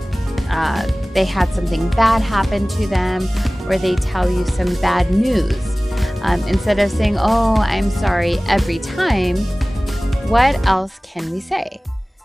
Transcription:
Already playing: C#5, sub drop
0.01 F#1, closed hi-hat, shaker
0.13 A#4, kick, cross-stick, open hi-hat, muted conga, high conga, cabasa, shaker
0.26 A#3 C#4 F4 G#4, closed hi-hat, cabasa, shaker
0.38 F#1 A#4, kick, snare, closed hi-hat, muted conga, cabasa, shaker
0.51 A#3 C#4 F4 G#4, closed hi-hat, shaker
0.63 C#2 C#5, open hi-hat, cabasa, shaker
0.77 closed hi-hat, muted conga, high conga, cabasa, shaker
0.89 F#1, kick, closed hi-hat, cabasa, shaker
1.03 closed hi-hat, muted conga, low conga, shaker
1.15 F#1 D#5, open hi-hat, cabasa, shaker
1.28 closed hi-hat, low conga, cabasa, shaker
1.40 F#1, kick, snare, closed hi-hat, muted conga, cabasa, shaker
1.54 A#3 C#4 F4 G#4, closed hi-hat, high conga, shaker
1.66 F5, open hi-hat, muted conga, cabasa, shaker
1.79 F#1 A#3 C#4 F4 G#4, closed hi-hat, cabasa, shaker
1.91 A#3 C#4 F4 C#5, kick, closed hi-hat, cabasa, shaker
2.06 F#1, closed hi-hat, muted conga, shaker
2.17 A#4, kick, cross-stick, open hi-hat, high conga, cabasa, shaker
2.30 A#3 C#4 F4 G#4, closed hi-hat, muted conga, cabasa, shaker
2.43 C#5, kick, snare, closed hi-hat, shaker
2.57 C#2, closed hi-hat, shaker
2.69 F#2 D#5, open hi-hat, muted conga, cabasa, shaker
2.83 closed hi-hat, high conga, cabasa, shaker
2.94 G#1, kick, closed hi-hat, muted conga, cabasa, shaker
3.07 closed hi-hat, low conga, shaker
3.20 G#1 F5, open hi-hat, cabasa, shaker
3.34 closed hi-hat, muted conga, low conga, cabasa, shaker
3.45 G#1, kick, snare, closed hi-hat, cabasa, shaker
3.59 B3 D#4 F#4 A#4, closed hi-hat, muted conga, high conga, shaker
3.71 F#5, open hi-hat, cabasa, shaker
3.84 G#1 B3 D#4 F#4 A#4, closed hi-hat, cabasa, shaker
3.97 G#1 D#5, kick, closed hi-hat, muted conga, cabasa, shaker
4.11 G#1, closed hi-hat, shaker
4.22 B4, kick, cross-stick, open hi-hat, muted conga, high conga, cabasa, shaker
4.36 B3 D#4 F#4 A#4, closed hi-hat, cabasa, shaker
4.48 G#1 B4, kick, snare, closed hi-hat, cabasa, shaker
4.61 B3 D#4 F#4 A#4, closed hi-hat, muted conga, shaker
4.74 F#1 C#5, open hi-hat, cabasa, shaker
4.88 closed hi-hat, muted conga, high conga, cabasa, shaker
5.00 G#1, kick, closed hi-hat, cabasa, shaker
5.13 closed hi-hat, low conga, shaker
5.24 G#1, open hi-hat, muted conga, cabasa, shaker
5.39 closed hi-hat, low conga, cabasa, shaker
5.50 G#1 D#5, kick, snare, closed hi-hat, muted conga, cabasa, shaker
5.64 B3 D#4 F#4 A#4, closed hi-hat, high conga, shaker
5.76 open hi-hat, cabasa, shaker
5.91 G#1 B3 D#4 F#4 A#4, closed hi-hat, muted conga, cabasa, shaker
6.02 B3 D#4 F#4 C#5 D#5, kick, closed hi-hat, cabasa, shaker
6.16 G#1, closed hi-hat, muted conga, shaker
6.27 kick, cross-stick, open hi-hat, high conga, cabasa, shaker
6.42 B3 D#4 F#4 A#4, closed hi-hat, cabasa, shaker
6.53 B4, kick, snare, closed hi-hat, muted conga, cabasa, shaker
6.67 B3 D#4 F#4 B4, closed hi-hat, shaker
6.79 D#2 C#5, open hi-hat, muted conga, cabasa, shaker
6.92 D#2, closed hi-hat, high conga, cabasa, shaker
7.05 F#1, kick, closed hi-hat, muted conga, cabasa, shaker
7.18 closed hi-hat, low conga, shaker
7.30 F#1 D#5, open hi-hat, muted conga, cabasa, shaker
7.44 closed hi-hat, low conga, cabasa, shaker
7.55 F#1, kick, snare, closed hi-hat, cabasa, shaker
7.70 A#3 C#4 F4 G#4, closed hi-hat, muted conga, high conga, shaker
7.81 F5, open hi-hat, cabasa, shaker
7.95 F#1 A#3 C#4 F4 G#4, closed hi-hat, muted conga, cabasa, shaker
8.07 F#1 C#5, kick, closed hi-hat, cabasa, shaker
8.21 F#1, closed hi-hat, shaker
8.33 A#4, kick, cross-stick, open hi-hat, muted conga, high conga, cabasa, shaker
8.46 A#3 C#4 F4 G#4, closed hi-hat, cabasa, shaker
8.58 F#1 B4, kick, snare, closed hi-hat, muted conga, cabasa, shaker
8.72 A#3 C#4 F4 G#4, closed hi-hat, shaker
8.84 C#2 C#5, open hi-hat, cabasa, shaker
8.98 closed hi-hat, muted conga, high conga, cabasa, shaker
9.10 F#1, kick, closed hi-hat, cabasa, shaker
9.24 closed hi-hat, muted conga, low conga, shaker
9.35 F#1 D#5, open hi-hat, cabasa, shaker
9.49 closed hi-hat, low conga, cabasa, shaker
9.61 F#1, kick, snare, closed hi-hat, muted conga, cabasa, shaker
9.75 A#3 C#4 F4 G#4, closed hi-hat, high conga, shaker
9.86 F5, open hi-hat, muted conga, cabasa, shaker
10.00 F#1 A#3 C#4 F4 G#4, closed hi-hat, cabasa, shaker
10.12 A#3 C#4 F4 C#5, kick, closed hi-hat, cabasa, shaker
10.27 F#1, closed hi-hat, muted conga, shaker
10.38 A#4, kick, cross-stick, open hi-hat, high conga, cabasa, shaker
10.51 A#3 C#4 F4 G#4, closed hi-hat, muted conga, cabasa, shaker
10.64 B4, kick, snare, closed hi-hat, cabasa, shaker

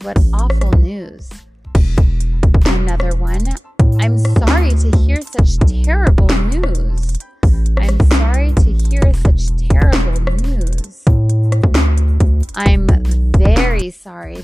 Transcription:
0.16 A1, kick, open hi-hat
0.39 closed hi-hat
0.50 cross-stick
0.61 cross-stick, closed hi-hat
0.73 C2, kick
1.75 E1, kick, closed hi-hat, crash
1.98 E1, kick, closed hi-hat
2.20 closed hi-hat
2.43 E1, kick, closed hi-hat
2.54 E1, kick
2.66 snare, clap, closed hi-hat
2.88 closed hi-hat
3.00 cross-stick
3.11 closed hi-hat
3.34 closed hi-hat
3.40 closed hi-hat
3.45 closed hi-hat
3.51 closed hi-hat
3.57 closed hi-hat
3.80 A2, kick, closed hi-hat
4.02 closed hi-hat
4.25 cross-stick, closed hi-hat
4.36 D2, kick
4.48 snare, clap, closed hi-hat
4.70 closed hi-hat
4.93 D2, kick, closed hi-hat
5.16 closed hi-hat
5.22 closed hi-hat
5.27 closed hi-hat
5.33 closed hi-hat
5.39 E1, kick, closed hi-hat
5.61 B1, kick, closed hi-hat
5.84 closed hi-hat
6.07 D1, kick, closed hi-hat
6.18 E1, kick
6.30 snare, clap, closed hi-hat
6.52 closed hi-hat
6.63 cross-stick
6.75 closed hi-hat
6.98 closed hi-hat
7.03 closed hi-hat
7.09 closed hi-hat
7.15 closed hi-hat
7.20 closed hi-hat
7.43 A1, kick, open hi-hat
7.66 closed hi-hat
7.77 cross-stick
7.89 cross-stick, closed hi-hat
8.00 C2, kick
8.11 snare, clap, closed hi-hat
8.34 closed hi-hat
8.57 A1, kick, closed hi-hat
8.79 closed hi-hat
8.85 closed hi-hat
8.91 closed hi-hat
8.97 closed hi-hat
9.02 E1, kick, closed hi-hat
9.25 E1, kick, closed hi-hat
9.48 closed hi-hat
9.70 E1, kick, closed hi-hat
9.82 E1, kick
9.93 snare, clap, closed hi-hat
10.16 closed hi-hat
10.27 cross-stick
10.39 closed hi-hat
10.61 closed hi-hat
10.67 closed hi-hat
10.73 closed hi-hat
10.78 closed hi-hat
10.84 closed hi-hat
11.07 A2, kick, closed hi-hat
11.30 closed hi-hat
11.52 cross-stick, closed hi-hat
11.63 D2, kick
11.75 snare, clap, closed hi-hat
11.98 closed hi-hat
12.20 D2, kick, closed hi-hat
12.43 closed hi-hat
12.49 closed hi-hat
12.54 closed hi-hat
12.60 closed hi-hat
12.66 E1, kick, closed hi-hat
12.89 B1, kick, closed hi-hat
13.11 closed hi-hat
13.34 D1, kick, closed hi-hat
13.45 E1, kick
13.57 snare, clap, closed hi-hat

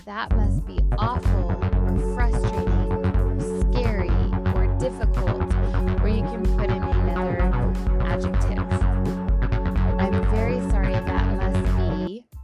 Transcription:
0.31 F#2 F#3 C#4 F#4 A4, kick
0.44 A5, kick
0.55 F#3
0.71 C#5
0.78 kick
0.92 B2
1.02 A2
1.15 E2
1.25 F#2, kick
1.39 G#2
1.49 F#2
1.62 F#2
1.73 F#2, kick
1.96 F#3, kick
2.20 kick
2.33 B2, kick
2.43 A2
2.57 E2
2.67 F#2, kick
2.80 G#2
2.91 F#2
3.04 F#2
3.14 F#2, kick
3.38 F#3
3.62 kick
3.75 B2
3.85 A2, kick
3.99 E2
4.09 F#2 F#4, kick
4.22 G#2 G#5, kick
4.32 F#2
4.46 F#2
4.56 F#2, kick
4.80 F#3
5.03 kick
5.17 B2
5.27 A2
5.40 E2
5.51 F#2, kick
5.64 G#2
5.74 F#2, kick
5.87 F#2
5.98 F#2, kick
6.11 kick
6.21 F#3
6.45 kick
6.58 B2
6.69 A2
6.82 E2
6.92 F#2, kick
7.06 G#2
7.16 F#3
7.29 F#2
7.40 F#3, kick
7.53 B2
7.63 E2, kick
7.87 A4, kick
8.00 B2 A5, kick
8.10 A2
8.24 E2
8.34 F#2, kick
8.47 G#2
8.58 F#2
8.71 F#2
8.81 F#2, kick
9.05 F#3
9.29 kick
9.42 B2
9.52 A2, kick
9.65 E2
9.76 F#2, kick
9.89 G#2, kick
9.99 F#2
10.13 F#2
10.23 F#2, kick
10.47 F#3
10.70 kick
10.84 B2
10.94 A2
11.07 E2
11.18 F#2, kick
11.31 G#2
11.41 F#2, kick
11.54 F#2
11.65 F#2 G#4, kick
11.78 kick
11.88 F#3

